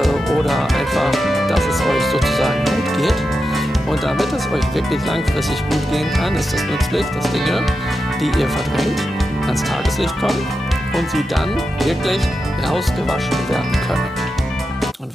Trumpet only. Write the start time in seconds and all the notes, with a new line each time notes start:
0.74 B4 C5
0.86 C5
1.13 D5
1.57 B4
1.79 C5
2.22 D5
2.67 C5